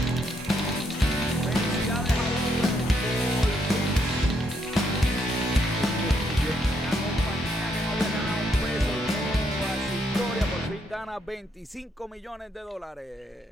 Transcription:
Already playing: picked electric bass E1, distorted electric guitar E2 B2, analog synth pad E3 B3 F#4
0.22 snare, open hi-hat
0.48 picked electric bass G1, distorted electric guitar G2 D3 G3, snare, open hi-hat
0.75 muted picked electric bass stroke, muted distorted electric guitar stroke, open hi-hat
0.90 snare
1.00 picked electric bass D2, distorted electric guitar D3 A3 D4, kick, open hi-hat
1.28 picked electric bass E1, distorted electric guitar E2 B2, open hi-hat
1.55 picked electric bass A1, distorted electric guitar A2 E3 A3, snare, open hi-hat
1.82 picked electric bass E1, distorted electric guitar E2 B2, open hi-hat
2.09 picked electric bass E1, distorted electric guitar E2 B2 E3, kick, crash
2.36 snare, open hi-hat
2.62 picked electric bass E1, distorted electric guitar E2 B2, snare, open hi-hat
2.90 picked electric bass B1, distorted electric guitar B2 F#3 B3, analog synth pad C#5, kick, open hi-hat
3.05 snare
3.16 open hi-hat
3.43 picked electric bass G1, distorted electric guitar G2 D3 G3, analog synth pad G3 D4 A4, kick, open hi-hat
3.69 snare, open hi-hat
3.96 picked electric bass E1, distorted electric guitar E2 B2 E3, kick, crash
4.01 analog synth pad E3 B3 F#4
4.22 picked electric bass E1, distorted electric guitar E2 B2, kick
4.49 open hi-hat
4.75 picked electric bass G1, distorted electric guitar G2 D3 G3, snare, open hi-hat
5.02 picked electric bass B1, distorted electric guitar B2 F#3 B3, analog synth pad C#5, kick, open hi-hat
5.17 snare
5.28 open hi-hat
5.55 picked electric bass A1, distorted electric guitar A2 E3 A3, analog synth pad A3 E4 B4, kick, open hi-hat
5.82 snare, open hi-hat
6.10 picked electric bass E1, distorted electric guitar E2 B2 E3, analog synth pad E3 B3 F#4, kick, open hi-hat
6.36 picked electric bass E1, distorted electric guitar E2 B2 E3, kick, open hi-hat
6.64 picked electric bass E1, kick, snare, open hi-hat
6.89 picked electric bass E1, distorted electric guitar E2 B2 E3, snare, open hi-hat
7.15 picked electric bass E1, distorted electric guitar E2 B2 E3, kick, open hi-hat
7.42 picked electric bass A1, distorted electric guitar A2 E3 A3, open hi-hat
7.71 picked electric bass A1, open hi-hat
7.97 picked electric bass D2, distorted electric guitar A2 E3 A3, snare, open hi-hat
8.25 picked electric bass A1, distorted electric guitar A2 E3 A3, open hi-hat
8.51 picked electric bass D2, distorted electric guitar D3 A3 D4, kick, open hi-hat
8.81 picked electric bass B2, kick, open hi-hat
9.05 picked electric bass D2, distorted electric guitar D3 A3 D4, snare, open hi-hat
9.31 picked electric bass D2, distorted electric guitar D3 A3 D4, kick, open hi-hat
9.36 distorted electric guitar D4
9.50 snare
9.59 picked electric bass C2, distorted electric guitar C3 G3 C4, open hi-hat
9.88 picked electric bass C2, open hi-hat
10.14 picked electric bass C2, distorted electric guitar C3 G3 C4, snare, open hi-hat
10.41 picked electric bass E1, distorted electric guitar E2 B2 E3, kick, crash

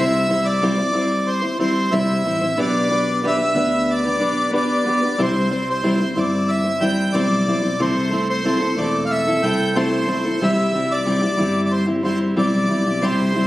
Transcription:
Already playing: fingered electric bass C2, steel-string acoustic guitar C3 G3 C4 E4 C5, accordion E5
0.28 steel-string acoustic guitar G3 C4 E4 C5
0.45 accordion D5
0.62 steel-string acoustic guitar C3 G3 C4 E4 C5
0.77 steel-string acoustic guitar C4 E4 C5
0.93 fingered electric bass G1, steel-string acoustic guitar G3 C4 E4 C5
1.27 accordion C5
1.42 steel-string acoustic guitar C4 E4 C5
1.59 steel-string acoustic guitar G3 C4 E4 C5, accordion C5
1.91 fingered electric bass C2, steel-string acoustic guitar C3 G3 C4 E4 C5, accordion E5
2.24 fingered electric bass A1, steel-string acoustic guitar G3 C4 E4 C5
2.41 steel-string acoustic guitar C4 E4 C5
2.57 fingered electric bass B1, steel-string acoustic guitar B3 D4 G4 B4, accordion D5
2.90 steel-string acoustic guitar B3 D4 G4 B4
3.23 steel-string acoustic guitar B3 D4 G4 B4, accordion E5
3.38 steel-string acoustic guitar D4 G4 B4
3.54 fingered electric bass D2, steel-string acoustic guitar B3 D4 G4 B4
3.91 accordion D5
4.04 steel-string acoustic guitar D4 G4 B4
4.19 fingered electric bass B1, steel-string acoustic guitar B3 D4 G4 B4
4.51 steel-string acoustic guitar B3 D4 G4 B4
4.55 accordion D5
4.85 steel-string acoustic guitar B3 D4 G4 B4
5.02 steel-string acoustic guitar D4 G4 B4
5.18 fingered electric bass C2, steel-string acoustic guitar C3 G3 C4 E4 C5
5.23 accordion C5
5.50 steel-string acoustic guitar G3 C4 E4 C5
5.70 accordion C5
5.83 steel-string acoustic guitar C3 G3 C4 E4 C5
6.00 steel-string acoustic guitar C4 E4 C5
6.15 fingered electric bass G1, steel-string acoustic guitar G3 C4 E4 C5, accordion D5
6.49 accordion E5
6.64 steel-string acoustic guitar C4 E4 C5
6.80 steel-string acoustic guitar G3 C4 E4 C5, accordion G5
7.13 fingered electric bass B1, steel-string acoustic guitar G3 C4 E4 C5, accordion D5
7.47 fingered electric bass B1, steel-string acoustic guitar G3 C4 E4 C5
7.63 steel-string acoustic guitar C4 E4 C5
7.79 fingered electric bass C2, steel-string acoustic guitar C3 A3 C4 E4 A4, accordion C5
8.11 steel-string acoustic guitar A3 C4 E4 A4
8.30 accordion C5
8.44 steel-string acoustic guitar C3 A3 C4 E4 A4
8.60 steel-string acoustic guitar C4 E4 A4
8.76 fingered electric bass E1, steel-string acoustic guitar A3 C4 E4 A4, accordion D5
9.05 accordion F5
9.11 accordion E5
9.27 steel-string acoustic guitar C4 E4 A4
9.42 fingered electric bass C2, steel-string acoustic guitar A3 C4 E4 A4, accordion G5
9.76 steel-string acoustic guitar C3 A3 C4 E4 A4, accordion C5
10.07 steel-string acoustic guitar A3 C4 E4 A4
10.25 steel-string acoustic guitar C4 E4 A4
10.41 fingered electric bass C2, steel-string acoustic guitar C3 G3 C4 E4 G4, accordion E5
10.73 steel-string acoustic guitar G3 C4 E4 G4
10.91 accordion D5
11.05 steel-string acoustic guitar C3 G3 C4 E4 G4
11.21 steel-string acoustic guitar C4 E4 G4
11.37 fingered electric bass G1, steel-string acoustic guitar G3 C4 E4 G4
11.65 accordion D5
11.72 accordion C5
11.86 steel-string acoustic guitar C4 E4 G4
12.03 steel-string acoustic guitar G3 C4 E4 G4, accordion C5
12.36 fingered electric bass B1, steel-string acoustic guitar G3 C4 E4 G4, accordion D5
12.68 fingered electric bass B1, steel-string acoustic guitar G3 C4 E4 G4
12.85 steel-string acoustic guitar C4 E4 G4
13.02 fingered electric bass C2, steel-string acoustic guitar C3 G3 C4 E4 G4, accordion C5
13.34 steel-string acoustic guitar G3 C4 E4 G4

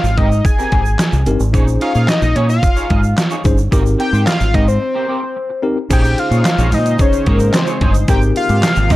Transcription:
Already playing: analog synth lead F5
0.04 fingered electric bass G#1, muted clean electric guitar stroke, shaker
0.17 fingered electric bass G#2, clean electric guitar C4 G4 A#4, analog synth lead D#5, kick, closed hi-hat
0.31 muted clean electric guitar stroke, shaker
0.45 analog synth lead G#5, muted clean electric guitar stroke, kick, closed hi-hat, shaker
0.58 clean electric guitar C4 G4 A#4, shaker
0.72 fingered electric bass G#1, clean electric guitar C4 G4 A#4, kick, closed hi-hat
0.85 muted clean electric guitar stroke, shaker
0.99 muted clean electric guitar stroke, snare, clap, closed hi-hat, shaker
1.13 fingered electric bass C2, muted clean electric guitar stroke, shaker
1.26 fingered electric bass G1, tine electric piano C4 D#4 G4 A#4, closed hi-hat, shaker
1.40 fingered electric bass G#1, muted clean electric guitar stroke, shaker
1.53 fingered electric bass A#1, tine electric piano C#4 D#4 G#4 C5, clean electric guitar D#4 G#4 C#5, kick, closed hi-hat, shaker
1.68 muted clean electric guitar stroke, shaker
1.81 clean electric guitar D#4 G#4 C#5, analog synth lead F5, closed hi-hat
1.95 fingered electric bass A#2, clean electric guitar D#4 G#4 C#5, shaker
2.08 analog synth lead D#5, muted clean electric guitar stroke, snare, clap, closed hi-hat, shaker
2.22 fingered electric bass A#1, muted clean electric guitar stroke, shaker
2.35 fingered electric bass A#2, clean electric guitar D#4 G#4 C#5, analog synth lead C#5, closed hi-hat
2.49 analog synth lead F5, muted clean electric guitar stroke, shaker
2.63 muted clean electric guitar stroke, kick, closed hi-hat, shaker
2.76 clean electric guitar D#4 G#4 C#5, shaker
2.90 fingered electric bass G#2, clean electric guitar D#4 G#4 D#5, kick, closed hi-hat
3.03 muted clean electric guitar stroke, shaker
3.17 muted clean electric guitar stroke, snare, clap, closed hi-hat, shaker
3.30 clean electric guitar D#4 G#4 C#5, shaker
3.44 fingered electric bass G1, tine electric piano C#4 D#4 G#4 C5, muted clean electric guitar stroke, kick, closed hi-hat, shaker
3.58 muted clean electric guitar stroke, shaker
3.71 fingered electric bass G#1, clean electric guitar C4 G4 A#4, tine electric piano C4 D#4 G4 A#4, kick, closed hi-hat, shaker
3.85 muted clean electric guitar stroke, shaker
3.98 clean electric guitar C4 G4 A#4, analog synth lead G5, closed hi-hat
4.12 fingered electric bass G#2, clean electric guitar C4 G4 C5, shaker
4.27 analog synth lead F5, snare, clap, closed hi-hat, shaker
4.40 fingered electric bass G#1, muted clean electric guitar stroke, shaker
4.53 fingered electric bass G#2, clean electric guitar C4 G4 A#4, analog synth lead D#5, kick, closed hi-hat
4.67 analog synth lead C5, muted clean electric guitar stroke, shaker
4.81 muted clean electric guitar stroke
4.94 clean electric guitar C4 G4 A#4
5.08 clean electric guitar C4 G4 A#4
5.22 muted clean electric guitar stroke
5.36 muted clean electric guitar stroke
5.49 muted clean electric guitar stroke
5.62 tine electric piano C4 D#4 G4 A#4
5.77 muted clean electric guitar stroke
5.89 fingered electric bass A#1, analog synth pad C#3 G#3 D#4 C5, tine electric piano C#4 D#4 G#4 C5, clean electric guitar D#4 G#4 C#5, analog synth lead G5, kick, closed hi-hat, crash, shaker
6.04 muted clean electric guitar stroke, shaker
6.18 analog synth lead F5, muted clean electric guitar stroke, closed hi-hat
6.31 fingered electric bass A#2, clean electric guitar D#4 G#4 C#5, closed hi-hat, shaker
6.45 muted clean electric guitar stroke, snare, clap, closed hi-hat, shaker
6.58 fingered electric bass A#1, clean electric guitar D#4 G#4 C#5, closed hi-hat, shaker
6.72 fingered electric bass A#2, analog synth lead D#5, muted clean electric guitar stroke, open hi-hat, shaker
6.86 muted clean electric guitar stroke, closed hi-hat, shaker
6.99 tine electric piano C#4 D#4 G#4 C5, analog synth lead C#5, kick, closed hi-hat, shaker
7.13 muted clean electric guitar stroke, closed hi-hat, shaker
7.26 fingered electric bass G#2, clean electric guitar D#4 G#4 C#5, analog synth lead A#4, kick, closed hi-hat
7.39 muted clean electric guitar stroke, closed hi-hat, shaker
7.53 analog synth lead C5, muted clean electric guitar stroke, snare, clap, closed hi-hat, shaker
7.67 clean electric guitar D#4 G#4 C#5, closed hi-hat, shaker
7.81 fingered electric bass G1, clean electric guitar D#4 G#4 C#5, kick, closed hi-hat
7.94 muted clean electric guitar stroke, closed hi-hat, shaker
8.08 fingered electric bass G#1, analog synth pad C3 A#3 G4, clean electric guitar C4 G4 A#4, tine electric piano C4 D#4 G4 A#4, analog synth lead G5, kick, closed hi-hat, shaker
8.22 muted clean electric guitar stroke, shaker
8.35 analog synth lead F5, muted clean electric guitar stroke, closed hi-hat
8.49 fingered electric bass G#2, clean electric guitar C4 G4 C5, closed hi-hat, shaker
8.62 muted clean electric guitar stroke, snare, clap, closed hi-hat, shaker
8.76 fingered electric bass G#1, muted clean electric guitar stroke, closed hi-hat, shaker
8.90 fingered electric bass G#2, clean electric guitar C4 G4 A#4, analog synth lead D#5, kick, open hi-hat, shaker

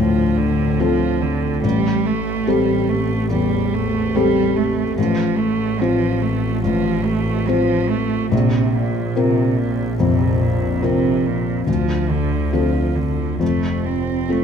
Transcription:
Already playing: double bass D2, felt piano D2 A2 C4 F4 A4
0.00 cello F3
0.37 cello D3
0.80 cello F3, felt piano C4 F4 A4
1.21 cello D3
1.64 felt piano A1, double bass A1, cello G3
2.06 cello A3
2.47 cello G3, felt piano C4 G4 A4
2.89 cello A3
3.31 felt piano E2, cello G3
3.74 cello A3
4.15 cello G3, felt piano C4 G4 A4
4.56 cello A3
4.98 felt piano A1, double bass A1, cello F3
5.38 cello A3
5.80 cello F3, felt piano C4 F4 C5
6.22 cello A3
6.64 felt piano A1, cello F3
7.05 cello A3
7.48 cello F3, felt piano C4 F4 C5
7.90 cello A3
8.31 felt piano A#1, double bass A#1, cello C3
8.75 cello A#2
9.16 cello C3, felt piano C4 F4 A#4
9.57 cello A#2
10.00 felt piano F2, cello C3
10.42 cello A#2
10.82 cello C3, felt piano C4 F4 A#4
11.27 cello A#2
11.67 felt piano D2, double bass D2, cello F3
12.11 cello D3
12.53 cello F3, felt piano C4 F4 A4
12.96 cello D3
13.40 double bass F1, felt piano F2, cello A3
13.86 cello C4
14.29 cello A3, felt piano C4 F4 A4

